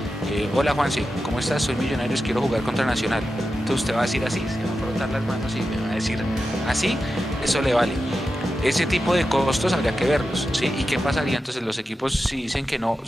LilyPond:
<<
  \new Staff \with { instrumentName = "Distorted electric guitar" } { \clef bass \time 4/4 \key a \mixolydian \tempo 4 = 190 <g, d g>4 <g, d g>8 <g, d g>8 <g, d g>4 <g, d g>8 <g, d g>8 | <d, a, d>4 <d, a, d>8 <d, a, d>8 <d, a, d>4 <d, a, d>8 <d, a, d>8 | <d, a, d>4 <d, a, d>8 <d, a, d>8 <d, a, d>4 <d, a, d>8 <d, a, d>8 | <a, e a>4 <a, e a>8 <a, e a>8 <a, e a>4 <a, e a>8 <a, e a>8 |
<a, e a>4 <a, e a>8 <a, e a>8 <a, e a>4 <a, e a>8 <a, e a>8 | \key d \mixolydian <d, a, d>2~ <d, a, d>8 <d, a, d>8 <d, a, d>8 <c g c'>8~ | <c g c'>4. <g, d g>2~ <g, d g>8 | <d, a, d>2~ <d, a, d>8 <d, a, d>8 <d, a, d>8 <c g c'>8~ |
<c g c'>4. <g, d g>2~ <g, d g>8 | }
  \new Staff \with { instrumentName = "Overdriven electric guitar" } { \clef bass \time 4/4 \key a \mixolydian <g, d g>4 <g, d g>8 <g, d g>8 <g, d g>4 <g, d g>8 <g, d g>8 | <d, a, d>4 <d, a, d>8 <d, a, d>8 <d, a, d>4 <d, a, d>8 <d, a, d>8 | <d, a, d>4 <d, a, d>8 <d, a, d>8 <d, a, d>4 <d, a, d>8 <d, a, d>8 | <a, e a>4 <a, e a>8 <a, e a>8 <a, e a>4 <a, e a>8 <a, e a>8 |
<a, e a>4 <a, e a>8 <a, e a>8 <a, e a>4 <a, e a>8 <a, e a>8 | \key d \mixolydian <d, a, d a fis'>2~ <d, a, d a fis'>8 <d, a, d a fis'>8 <d, a, d a fis'>8 <c g c' e' g' c''>8~ | <c g c' e' g' c''>4. <g, d g b d' g'>2~ <g, d g b d' g'>8 | <d, a, d a fis'>2~ <d, a, d a fis'>8 <d, a, d a fis'>8 <d, a, d a fis'>8 <c g c' e' g' c''>8~ |
<c g c' e' g' c''>4. <g, d g b d' g'>2~ <g, d g b d' g'>8 | }
  \new Staff \with { instrumentName = "Picked electric bass" } { \clef bass \time 4/4 \key a \mixolydian g,,8 d,8 g,,8 g,,8 d,8 d,8 b,,8 e,,8 | d,,8 a,,8 d,,8 d,,8 a,,8 a,,8 fis,,8 b,,8 | d,,8 a,,8 d,,8 d,,8 a,,8 a,,8 fis,,8 b,,8 | a,,8 e,8 a,,8 a,,8 e,8 e,8 cis,8 g,,8 |
a,,8 e,8 a,,8 a,,8 e,8 e,8 cis,8 g,,8 | \key d \mixolydian d,,8 d,,8 d,,8 d,,8 d,,8 d,,8 d,,8 c,8 | c,8 c,8 fis,,8 g,,8 g,,8 d,8 g,,8 g,8 | d,,8 d,,8 d,,8 d,,8 d,,8 d,,8 b,,8 c,8 |
c,8 c,8 c,8 g,,8 g,,8 d,8 g,,8 e,,8 | }
  \new DrumStaff \with { instrumentName = "Drums" } \drummode { \time 4/4 <hho bd>8 sn8 <hho bd>8 sn16 bd16 <hho bd>8 sn8 <bd sn>8 sn8 | <hho bd>8 sn8 <hho bd>8 sn16 bd16 <hho bd>8 sn8 <hho bd>8 sn16 bd16 | <hho bd>8 sn8 <hho bd>8 sn16 bd16 <hho bd>8 sn8 <hho bd>8 sn16 bd16 | <hho bd>8 sn8 <hho bd>8 sn16 bd16 <hho bd>8 sn8 <hho bd>8 sn16 bd16 |
<hho bd>8 sn8 <hho bd>8 sn16 bd16 <bd sn>4 <bd toml>8 tomfh8 | <cymc bd>8 sn8 <cymc bd>8 sn8 <cymc bd>8 sn8 <cymc bd>8 sn8 | <cymc bd>8 sn8 <cymc bd>8 sn8 <cymc bd>8 sn8 <cymc bd>8 sn8 | <cymc bd>8 sn8 <cymc bd>8 sn8 <cymc bd>8 sn8 <cymc bd>8 sn8 |
<cymc bd>8 sn8 <cymc bd>8 sn8 <cymc bd>8 sn8 <bd sn>8 sn8 | }
>>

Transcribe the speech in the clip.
eh, hola Juanse, ¿cómo estás? Soy millonario, quiero jugar contra Nacional. Entonces usted va a decir así, se va a frotar las manos y me va a decir así, eso le vale. Ese tipo de costos habría que verlos, ¿sí? ¿Y qué pasaría entonces los equipos si dicen que no?